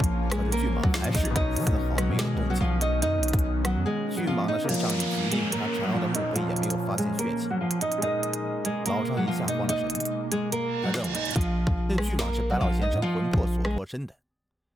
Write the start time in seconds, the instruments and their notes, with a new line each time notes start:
Already playing: nylon-string guitar F3 F4, ambient pad F3 A#3 C#4, grand piano A#3 A#4 C#5 F5
0.00 808-style bass A#1, kick, closed hi-hat
0.31 nylon-string guitar G#3 G#4, cross-stick, closed hi-hat
0.52 nylon-string guitar A#3 A#4, closed hi-hat
0.83 808-style bass C#2, nylon-string guitar F#3 F#4, kick
0.94 nylon-string guitar F3 F4, snare
1.04 808-style bass A#2, closed hi-hat
1.15 808-style bass A#1, nylon-string guitar D#4 D#5, kick, closed hi-hat
1.25 closed hi-hat
1.31 grand piano B2 B3
1.36 808-style bass B1, ambient pad D#3 B3, nylon-string guitar D#4 D#5, grand piano D#4, kick, closed hi-hat
1.40 grand piano C#5
1.56 808-style bass F#3, closed hi-hat
1.67 808-style bass B1, kick, closed hi-hat
1.98 nylon-string guitar F#3 F#4, cross-stick, closed hi-hat
2.08 808-style bass B2
2.19 nylon-string guitar G#3 G#4, snare, closed hi-hat
2.35 808-style bass B1
2.50 nylon-string guitar F#3 F#4
2.60 808-style bass B1, nylon-string guitar F3 F4
2.81 nylon-string guitar D#4 D#5, closed hi-hat
3.02 808-style bass F#2, nylon-string guitar D#4 D#5, closed hi-hat
3.18 808-style bass B1
3.23 closed hi-hat
3.28 closed hi-hat
3.33 808-style bass B1, kick, closed hi-hat
3.39 closed hi-hat
3.65 nylon-string guitar F#3 F#4, cross-stick, closed hi-hat
3.75 808-style bass F#2
3.86 nylon-string guitar G#3 G#4
4.17 nylon-string guitar F#3 F#4
4.27 nylon-string guitar F3 F4
4.48 nylon-string guitar D#4 D#5
4.64 grand piano A#3 A#4
4.69 ambient pad A#2 F3 C#4, nylon-string guitar F3 F4, grand piano C#5, closed hi-hat, downlifter
4.73 grand piano F5, closed hi-hat
4.90 closed hi-hat
5.00 closed hi-hat
5.31 nylon-string guitar G#3 G#4, closed hi-hat
5.52 nylon-string guitar A#3 A#4, closed hi-hat
5.83 nylon-string guitar F#3 F#4
5.94 nylon-string guitar F3 F4
6.15 nylon-string guitar D#4 D#5, closed hi-hat
6.36 nylon-string guitar F3 F4, closed hi-hat
6.56 closed hi-hat
6.63 closed hi-hat
6.70 closed hi-hat
6.98 nylon-string guitar G#3 G#4, closed hi-hat
7.19 nylon-string guitar A#3 A#4, closed hi-hat
7.50 nylon-string guitar F#3 F#4
7.61 nylon-string guitar F3 F4
7.71 closed hi-hat
7.81 nylon-string guitar D#4 D#5, closed hi-hat
7.92 closed hi-hat
7.98 grand piano G#3 G#4
8.02 ambient pad B2 G#3 A#3, nylon-string guitar D#4 D#5, grand piano A#4, closed hi-hat
8.07 grand piano D#5
8.23 closed hi-hat
8.33 closed hi-hat
8.65 nylon-string guitar G#3 G#4, closed hi-hat
8.86 nylon-string guitar A#3 A#4, closed hi-hat
9.17 nylon-string guitar F#3 F#4
9.27 nylon-string guitar F3 F4
9.48 nylon-string guitar D#4 D#5, closed hi-hat
9.69 nylon-string guitar D#4 D#5, closed hi-hat
9.90 closed hi-hat
9.95 closed hi-hat
10.00 closed hi-hat
10.05 closed hi-hat
10.31 nylon-string guitar G#3 G#4, closed hi-hat
10.52 nylon-string guitar A#3 A#4, closed hi-hat, reverse cymbal
10.83 nylon-string guitar F#3 F#4
10.94 nylon-string guitar F3 F4, snare
11.04 closed hi-hat
11.15 nylon-string guitar D#4 D#5, closed hi-hat
11.25 closed hi-hat
11.31 closed hi-hat
11.35 808-style bass A#1, nylon-string guitar F3 F4, kick, closed hi-hat
11.41 closed hi-hat
11.67 808-style bass A#1, kick
11.98 nylon-string guitar G#3 G#4, cross-stick
12.19 nylon-string guitar A#3 A#4, snare
12.50 nylon-string guitar F#3 F#4
12.61 808-style bass A#1, nylon-string guitar F3 F4
12.82 nylon-string guitar D#4 D#5
12.92 808-style bass A#2
13.02 nylon-string guitar F3 F4
13.33 808-style bass A#1, kick
13.65 nylon-string guitar G#3 G#4, cross-stick